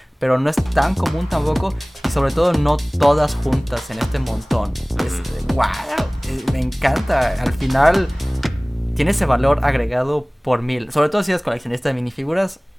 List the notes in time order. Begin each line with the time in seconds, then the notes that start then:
0.57 A#1, kick, closed hi-hat, cabasa
0.72 closed hi-hat
0.82 closed hi-hat, open hi-hat, cabasa
0.96 F2, closed hi-hat, cabasa
1.06 kick, snare, clap, closed hi-hat
1.21 closed hi-hat
1.31 A#1, closed hi-hat, open hi-hat, cabasa
1.45 closed hi-hat, cabasa
1.55 kick, closed hi-hat, cabasa
1.70 A#1, closed hi-hat
1.80 snare, closed hi-hat, open hi-hat, cabasa
1.95 snare, cabasa
2.05 A#1, kick, snare, clap, closed hi-hat, cabasa
2.19 closed hi-hat
2.29 A#1, closed hi-hat, open hi-hat, cabasa
2.43 snare, cabasa
2.54 A#1, kick, closed hi-hat, cabasa
2.68 closed hi-hat
2.79 closed hi-hat, open hi-hat, cabasa
2.93 F2, closed hi-hat, cabasa
3.03 kick, snare, clap, closed hi-hat, cabasa
3.18 snare, closed hi-hat
3.28 A#1, closed hi-hat, open hi-hat, cabasa
3.42 closed hi-hat, cabasa
3.52 kick, closed hi-hat, cabasa
3.67 A#1, closed hi-hat
3.77 clap, closed hi-hat, open hi-hat, cabasa
3.91 snare, cabasa
4.02 A#1, kick, snare, clap, closed hi-hat, cabasa
4.16 closed hi-hat
4.26 A#1, closed hi-hat, open hi-hat, cabasa
4.41 cabasa
4.50 D#1, kick, closed hi-hat, cabasa
4.65 closed hi-hat
4.75 closed hi-hat, open hi-hat, cabasa
4.90 A#1, closed hi-hat, cabasa
4.99 kick, snare, clap, closed hi-hat, cabasa
5.14 closed hi-hat
5.25 D#1, closed hi-hat, open hi-hat, cabasa
5.39 closed hi-hat, cabasa
5.49 kick, closed hi-hat, cabasa
5.64 D#1, closed hi-hat
5.74 snare, closed hi-hat, open hi-hat, cabasa
5.88 snare, cabasa
5.98 D#1, kick, snare, clap, closed hi-hat, cabasa
6.13 closed hi-hat
6.22 F1, closed hi-hat, open hi-hat, cabasa
6.37 snare, cabasa
6.48 F1, kick, closed hi-hat, cabasa
6.62 closed hi-hat
6.72 closed hi-hat, open hi-hat, cabasa
6.87 C2, closed hi-hat, cabasa
6.97 kick, snare, clap, closed hi-hat, cabasa
7.11 snare, closed hi-hat
7.21 F1, snare, closed hi-hat, open hi-hat, cabasa
7.36 closed hi-hat, cabasa
7.46 kick, closed hi-hat, cabasa
7.60 F1, snare, closed hi-hat
7.70 clap, open hi-hat, cabasa
7.85 closed hi-hat, cabasa
7.95 F1, kick, snare, clap, closed hi-hat, cabasa
8.10 closed hi-hat
8.20 C2, closed hi-hat, open hi-hat, cabasa
8.35 cabasa
8.44 A#1, kick, clap, floor tom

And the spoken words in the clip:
pero no es tan común tampoco y sobre todo no todas juntas en este montón. Es wow, eh, me encanta. Al final tiene ese valor agregado por mil, sobre todo si eres coleccionista de minifiguras,